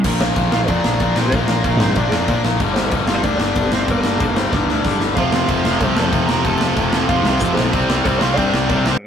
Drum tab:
CC |x-x-x-x-|x-x-x-x-|x-x-x-x-|x-x-----|
SD |-o-o-o-o|-o-o-o-o|-o-o-o-o|-o-ooooo|
BD |o-o-o-o-|o-o-o-o-|o-o-o-o-|o-o-o-o-|

CC |x-x-x-x-|x-x-x-x-|x-x-x-x-|
SD |-o-o-o-o|-o-o-o-o|-o-o-o-o|
BD |o-o-o-o-|o-o-o-o-|o-o-o-o-|